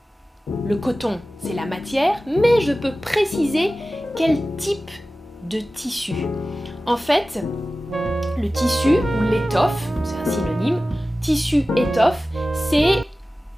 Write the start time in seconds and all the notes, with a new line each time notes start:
0.47 D#2 A#2 C#3 F#3
0.51 F4 G#4
1.42 C3 G#3 D#4 F#4 A#4
2.36 D#2 A#2 C#3 F#3 F4
2.40 G#4
3.32 C3 G#3 D#4 F#4 A#4
3.56 F#5
3.69 F5
3.80 D#5
3.92 C#5
4.04 C5
4.15 A#4
4.26 D#2 A#2 F#3 C#4 F4 G#4
6.11 D#2 A#2
6.16 F#3 C#4
6.20 F4 G#4
7.42 A#2 D#3 C4 D#4 F#4
7.89 F3 C#5
8.06 D#2
8.54 D#3 C5
8.85 C#3 F#3 C4 F4 G#4
9.01 A#1 C#3 A#4
9.48 C#3 G#4
9.78 F#2 D#4
9.96 D#2
10.26 F3 A#3 D#4 G#4 C5
10.43 A#2
10.91 A#1
11.69 D#3 F3 G#3 C#4 F#4 A#4 C#5, muted upright bass stroke
11.85 D#2
12.33 D#3 C5
12.78 A#1 C#3 A#4